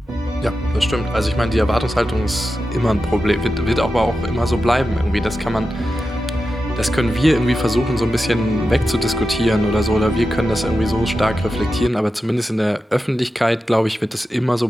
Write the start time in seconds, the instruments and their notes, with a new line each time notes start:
0.08 double bass section B1, sub bass B1, synth arpeggio sound B3, french horn section B3, cello section D4, viola section D4 B4, violin section D5 B5, taiko
0.27 viola section B3 D5, synth arpeggio sound B4, violin section F#5 D6
0.44 synth arpeggio sound D4, viola section D4 B4, violin section D5 B5
0.62 synth arpeggio sound B3, viola section B3 D5, violin section F#5 D6, taiko
0.80 viola section D4 B4, synth arpeggio sound B4, violin section D5 B5
0.98 viola section B3 D5, synth arpeggio sound F#4, violin section F#5 D6
1.16 synth arpeggio sound B3, viola section D4 B4, violin section D5 B5, taiko
1.34 viola section B3 D5, synth arpeggio sound D4, violin section F#5 D6
1.51 synth arpeggio sound B3, french horn section D4, viola section D4 B4, cello section F#4, violin section D5 B5, taiko
1.69 viola section B3 D5, synth arpeggio sound D4, violin section F#5 D6
1.87 viola section D4 B4, synth arpeggio sound B4, violin section D5 B5
2.05 synth arpeggio sound B3, viola section B3 D5, violin section F#5 D6, taiko
2.23 french horn section B3, cello section D4, viola section D4 B4, violin section D5 B5
2.41 viola section B3 D5, synth arpeggio sound D4, violin section F#5 D6
2.47 french horn section C#4, cello section E4
2.59 synth arpeggio sound B3, viola section D4 B4, violin section D5 B5
2.71 french horn section D4, cello section F#4
2.77 viola section B3 D5, synth arpeggio sound F#4, violin section F#5 D6
2.94 sub bass E1, double bass section E2, synth arpeggio sound E3, viola section G3 B4, french horn section E4, cello section G4, violin section G5 B5, taiko
3.12 viola section B3 G4, synth arpeggio sound E4, violin section E5 G5
3.30 synth arpeggio sound G3, viola section G3 B4, violin section G5 B5
3.48 synth arpeggio sound E3, viola section B3 G4, violin section E5 G5, taiko
3.66 viola section G3 B4, synth arpeggio sound E4, violin section G5 B5
3.83 synth arpeggio sound B3, viola section B3 G4, violin section E5 G5
4.01 synth arpeggio sound E3, viola section G3 B4, violin section G5 B5, taiko
4.19 synth arpeggio sound G3, viola section B3 G4, violin section E5 G5
4.37 synth arpeggio sound E3, viola section G3 B4, french horn section B3, cello section E4, violin section G5 B5, taiko
4.55 synth arpeggio sound G3, viola section B3 G4, violin section E5 G5
4.73 viola section G3 B4, synth arpeggio sound E4, violin section G5 B5
4.90 synth arpeggio sound E3, viola section B3 G4, violin section E5 G5, taiko
5.09 french horn section G3, viola section G3 B4, cello section B3, violin section G5 B5
5.26 synth arpeggio sound G3, viola section B3 G4, violin section E5 G5
5.44 synth arpeggio sound E3, viola section G3 B4, violin section G5 B5
5.62 synth arpeggio sound B3, viola section B3 G4, violin section E5 G5
5.79 sub bass B1, double bass section B1, synth arpeggio sound B3, french horn section B3, cello section D4, viola section D4 B4, violin section D5 B5, taiko
5.98 viola section B3 D5, synth arpeggio sound B4, violin section F#5 D6
6.15 synth arpeggio sound D4, viola section D4 B4, violin section D5 B5
6.33 synth arpeggio sound B3, viola section B3 D5, violin section F#5 D6, taiko
6.52 viola section D4 B4, synth arpeggio sound B4, violin section D5 B5
6.69 viola section B3 D5, synth arpeggio sound F#4, violin section F#5 D6
6.87 synth arpeggio sound B3, viola section D4 B4, violin section D5 B5, taiko
7.05 viola section B3 D5, synth arpeggio sound D4, violin section F#5 D6
7.22 synth arpeggio sound B3, viola section D4 B4, french horn section D4, cello section F#4, violin section D5 B5, taiko
7.40 viola section B3 D5, synth arpeggio sound D4, violin section F#5 D6
7.59 viola section D4 B4, synth arpeggio sound B4, violin section D5 B5
7.77 synth arpeggio sound B3, viola section B3 D5, violin section F#5 D6, taiko
7.94 french horn section B3, cello section D4, viola section D4 B4, violin section D5 B5
8.13 viola section B3 D5, synth arpeggio sound D4, violin section F#5 D6
8.19 french horn section C#4, cello section E4
8.30 synth arpeggio sound B3, viola section D4 B4, violin section D5 B5
8.42 french horn section D4, cello section F#4
8.48 viola section B3 D5, synth arpeggio sound F#4, violin section F#5 D6
8.66 sub bass E1, double bass section E2, synth arpeggio sound E3, viola section G3 B4, french horn section E4, cello section G4, violin section G5 B5, taiko
8.84 viola section B3 G4, synth arpeggio sound E4, violin section E5 G5
9.02 synth arpeggio sound G3, viola section G3 B4, violin section G5 B5
9.20 synth arpeggio sound E3, viola section B3 G4, violin section E5 G5, taiko
9.37 viola section G3 B4, synth arpeggio sound E4, violin section G5 B5
9.55 synth arpeggio sound B3, viola section B3 G4, violin section E5 G5
9.73 synth arpeggio sound E3, viola section G3 B4, violin section G5 B5, taiko
9.91 synth arpeggio sound G3, viola section B3 G4, violin section E5 G5
10.09 synth arpeggio sound E3, viola section G3 B4, french horn section B3, cello section E4, violin section G5 B5, taiko
10.26 synth arpeggio sound G3, viola section B3 G4, violin section E5 G5
10.44 viola section G3 B4, synth arpeggio sound E4, violin section G5 B5
10.62 synth arpeggio sound E3, viola section B3 G4, violin section E5 G5, taiko
10.80 viola section G3 B4, french horn section G3, cello section B3, violin section G5 B5, taiko mid
10.98 synth arpeggio sound G3, viola section B3 G4, violin section E5 G5, taiko low-mid
11.16 synth arpeggio sound E3, viola section G3 B4, violin section G5 B5, taiko low-mid
11.33 viola section B3 G4, synth arpeggio sound B3, violin section E5 G5, taiko low
11.51 double bass section B1, sub bass B1, synth arpeggio sound B3, viola section D4 B4, french horn section D4, cello section F#4, violin section F#5 B5, taiko
11.69 viola section B3 F#4, synth arpeggio sound B4, violin section D5 D6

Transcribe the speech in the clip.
Ja, das stimmt. Also ich meine, die Erwartungshaltung ist immer ein Problem, wird, wird aber auch immer so bleiben irgendwie. Das kann man, das können wir irgendwie versuchen, so ein bisschen wegzudiskutieren oder so, oder wir können das irgendwie so stark reflektieren, aber zumindest in der Öffentlichkeit, glaube ich, wird es immer so